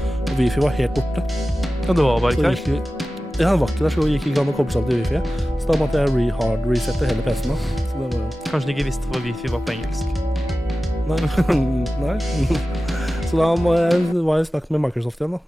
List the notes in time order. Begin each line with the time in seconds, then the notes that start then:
Already playing: A1 G3 A3 B3 E4 G4 A4 B4 C#5 F#5
0.26 E4 F#5, snare, closed hi-hat
0.47 closed hi-hat
0.61 A1 B3, closed hi-hat
0.94 A1 E4 E5, closed hi-hat
1.28 A3 E4 G4 B4 C#5 F#5, open hi-hat
1.49 kick
1.63 A4 C#5, snare, closed hi-hat
1.83 snare
1.97 E4 B4, closed hi-hat
2.17 snare
2.29 A3 E4 G4 B4 C#5, kick, closed hi-hat
2.34 F#5
2.65 B3, kick, closed hi-hat
2.85 closed hi-hat
3.00 E4, snare, closed hi-hat
3.34 A1 E4, closed hi-hat
3.68 C#2 A4, closed hi-hat
3.89 snare
4.02 E1 E4, closed hi-hat
4.22 snare
4.35 A3 E4 G4 B4 C#5 F#5, snare, closed hi-hat
4.70 B3 B4, kick, closed hi-hat
4.91 snare
5.03 E1 E4 D5 E5, kick, closed hi-hat
5.08 G5
5.25 snare
5.39 B3, kick, closed hi-hat
5.72 E4 E5, snare, closed hi-hat
5.93 closed hi-hat
6.07 E1 E4, closed hi-hat
6.39 E1 A4 D5, closed hi-hat
6.74 E4 D5 G5, open hi-hat
6.95 kick
7.07 E4 C#5, snare, closed hi-hat
7.30 snare
7.43 B3 B4, closed hi-hat
7.63 snare
7.75 D4 E4 D5, kick, closed hi-hat
7.80 G5
8.11 E4, kick, closed hi-hat
8.32 closed hi-hat
8.45 A4, snare, closed hi-hat
8.80 E1 E4, closed hi-hat
9.13 E4, snare, closed hi-hat
9.48 B3, kick, closed hi-hat
9.67 snare, closed hi-hat
9.81 G1 E4 D5 G5
10.01 kick, closed hi-hat
10.15 B1 E4 C#5, kick, closed hi-hat
10.36 snare
10.48 A1 G3 A3 G4 A4 B4 C#5 F#5, kick, closed hi-hat
10.53 F#5
10.70 snare
10.83 E4, kick, closed hi-hat
11.18 E4 F#5, snare, closed hi-hat
11.37 closed hi-hat
11.52 A1 B3 E5, closed hi-hat
11.86 A1 E4, closed hi-hat
12.19 A3 E4 G4 B4 C#5 F#5, open hi-hat
12.40 kick
12.54 A4, snare, closed hi-hat
12.75 snare
12.88 E4, snare, closed hi-hat
13.08 snare, closed hi-hat
13.20 A3 E4 G4 B4 C#5, kick, closed hi-hat
13.25 F#5
13.56 B3, kick, closed hi-hat
13.77 closed hi-hat
13.91 E4, snare, closed hi-hat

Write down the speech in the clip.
Og Wifi var helt borte. Ja, det var bare ikke der. gikk, ja, han var ikke der, så gikk ikke an å koble seg opp til Wifi. Så da måtte jeg re hard resette hele PC-en. da Så det var jo Kanskje du ikke visste hva wifi var på engelsk. Nei. Nei. Så da jeg, var jeg snakket med Microsoft igjen, da.